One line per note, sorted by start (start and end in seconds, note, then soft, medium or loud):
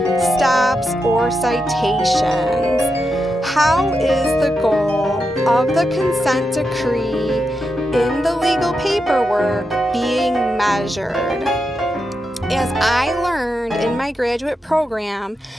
0.05 0.18 F#3 medium
0.05 0.18 F#4 medium
0.05 0.18 G#4 medium
0.05 0.17 C5 medium
0.05 0.16 F5 loud
0.18 0.47 F3 medium
0.18 0.47 F4 medium
0.18 0.47 F5 medium
0.18 0.21 G#5 medium
0.22 0.29 D#5 medium
0.22 0.29 F#5 loud
0.38 0.83 C#5 medium
0.38 0.82 F5 loud
0.53 0.80 G#3 medium
0.53 0.80 G#4 medium
0.53 0.80 C#5 medium
0.86 1.12 F3 medium
0.86 1.12 F4 medium
0.86 1.13 F5 medium
1.02 1.62 F5 medium
1.02 1.68 G#5 loud
1.18 1.44 F3 medium
1.18 1.45 F4 medium
1.18 1.45 F5 medium
1.50 1.63 D#3 medium
1.50 1.64 D#4 medium
1.50 1.64 D#5 medium
1.66 1.93 D#3 medium
1.66 1.93 D#4 medium
1.66 1.93 D#5 medium
1.66 1.82 F#5 medium
1.66 1.81 A#5 loud
1.83 1.98 F#5 medium
1.83 1.97 G#5 medium
1.98 2.11 F#3 medium
1.98 2.11 F#4 medium
1.98 2.12 A#4 medium
1.98 2.29 C5 medium
1.98 2.28 F#5 medium
2.14 2.40 D#3 medium
2.14 2.41 D#4 medium
2.14 2.41 D#5 medium
2.31 2.61 C5 medium
2.31 2.64 F5 loud
2.47 2.60 A3 medium
2.47 2.60 A4 medium
2.47 2.60 C5 medium
2.62 2.76 A3 medium
2.62 2.76 A4 medium
2.62 2.76 C5 medium
2.62 2.78 C5 medium
2.62 2.79 D#5 medium
2.79 3.05 C#3 medium
2.79 3.05 C#4 medium
2.79 3.05 C#5 medium
2.79 2.87 C#5 medium
2.79 2.86 F5 medium
2.95 3.40 A#4 medium
2.95 3.40 C#5 medium
3.11 3.37 F3 medium
3.11 3.38 F4 medium
3.11 3.38 G#4 medium
3.43 3.69 C#3 medium
3.43 3.70 C#4 medium
3.43 3.70 C#5 medium
3.60 3.90 C#5 medium
3.60 3.92 F5 loud
3.76 4.02 C#3 medium
3.76 4.02 C#4 medium
3.76 4.03 C#5 medium
3.92 4.07 C5 medium
3.92 4.07 D#5 medium
4.08 4.21 D#3 medium
4.08 4.21 D#4 medium
4.08 4.23 C#5 medium
4.08 4.22 D#5 medium
4.08 4.24 F5 medium
4.24 4.50 D#3 medium
4.24 4.51 D#4 medium
4.24 4.69 A#4 medium
4.24 4.69 D#5 medium
4.24 4.51 D#5 medium
4.56 4.69 G3 medium
4.56 4.69 G4 medium
4.56 4.69 A#4 medium
4.71 4.98 D#3 medium
4.71 4.98 D#4 medium
4.71 4.98 D#5 medium
4.88 5.18 D#5 medium
4.88 5.21 G5 loud
5.04 5.17 G3 medium
5.04 5.17 G4 medium
5.04 5.17 A#4 medium
5.20 5.33 G3 medium
5.20 5.33 G4 medium
5.20 5.28 G4 medium
5.20 5.28 A#4 medium
5.20 5.33 A#4 medium
5.36 5.62 C3 medium
5.36 5.62 C4 medium
5.36 5.97 G#4 medium
5.36 5.62 C5 medium
5.36 5.97 C5 medium
5.68 5.95 D#3 medium
5.68 5.95 D#4 medium
5.68 5.95 G5 medium
6.00 6.26 C3 medium
6.00 6.27 C4 medium
6.00 7.74 G#4 medium
6.00 6.27 C5 medium
6.00 7.73 C5 medium
6.32 6.59 C3 medium
6.32 6.59 C4 medium
6.32 6.59 C5 medium
6.64 6.78 C3 medium
6.64 6.78 C4 medium
6.64 6.78 C5 medium
6.80 7.07 C3 medium
6.80 7.07 C4 medium
6.80 7.07 C5 medium
7.12 7.26 D#3 medium
7.12 7.26 D#4 medium
7.12 7.26 G4 medium
7.29 7.55 C3 medium
7.29 7.55 C4 medium
7.29 7.55 C5 medium
7.61 7.74 D#3 medium
7.61 7.74 D#4 medium
7.61 7.74 G4 medium
7.77 7.90 D#3 medium
7.77 7.90 D#4 medium
7.77 7.90 G4 medium
7.92 8.06 B2 medium
7.92 8.06 B3 medium
7.92 8.06 B4 medium
8.09 8.39 D#4 medium
8.09 8.39 A#4 medium
8.09 8.39 B4 medium
8.09 8.39 D#5 medium
8.41 8.71 F#4 medium
8.41 8.72 B4 medium
8.41 8.71 D#5 medium
8.41 8.71 F#5 medium
8.57 8.78 B2 medium
8.57 8.79 D#3 soft
8.57 8.79 A#3 medium
8.73 8.89 D#4 medium
8.73 8.89 A#4 medium
8.73 8.89 B4 medium
8.73 8.89 D#5 medium
8.90 9.05 F4 medium
8.90 9.05 F5 medium
9.06 9.36 F#4 medium
9.06 9.36 B4 medium
9.06 9.36 D#5 medium
9.06 9.36 F#5 loud
9.38 9.59 G#2 medium
9.38 9.60 F#3 medium
9.38 9.60 C4 medium
9.38 9.68 D#4 soft
9.38 9.68 G#4 medium
9.38 9.68 C5 medium
9.38 9.68 D#5 medium
9.71 10.00 F#4 medium
9.71 10.00 C5 medium
9.71 10.00 D#5 medium
9.71 10.00 F#5 medium
10.02 10.17 D#4 medium
10.02 10.18 G#4 medium
10.02 10.18 C5 medium
10.02 10.17 D#5 medium
10.18 10.34 F4 medium
10.18 10.33 F5 medium
10.35 10.64 F#4 medium
10.35 10.64 C5 medium
10.35 10.64 D#5 medium
10.35 10.64 F#5 medium
10.66 10.87 C#3 medium
10.66 10.87 F3 medium
10.66 10.88 C4 medium
11.09 11.12 E5 medium
11.14 11.30 F4 medium
11.14 11.30 C5 medium
11.14 11.30 C#5 medium
11.14 11.30 F5 medium
11.30 11.46 G4 medium
11.30 11.45 G5 medium
11.46 11.76 G#4 medium
11.46 11.76 C#5 medium
11.46 11.76 F5 medium
11.46 11.76 G#5 loud
11.79 11.94 F4 medium
11.79 11.94 C5 medium
11.79 11.94 C#5 medium
11.79 11.94 F5 medium
11.94 12.55 A2 medium
11.94 12.55 G3 medium
11.94 12.56 C4 medium
12.43 12.58 F#4 medium
12.43 12.58 F#5 medium
12.58 12.79 D3 medium
12.58 12.80 F#3 soft
12.58 12.80 C4 medium
12.58 12.74 G#4 medium
12.58 12.69 G#5 medium
12.70 12.73 G#5 medium
12.75 13.05 A4 medium
12.75 13.05 E5 medium
12.75 13.05 F#5 medium
12.75 13.04 A5 loud
13.07 13.22 F#4 medium
13.07 13.22 C5 medium
13.07 13.22 D5 medium
13.07 13.22 F#5 medium
13.70 13.91 E3 medium
13.70 13.92 G#3 soft
13.70 13.92 D#4 medium
13.70 13.86 G#4 medium
13.70 13.86 D#5 medium
13.70 13.86 E5 medium
13.70 13.86 G#5 medium
13.86 14.02 A#4 medium
13.86 14.02 A#5 medium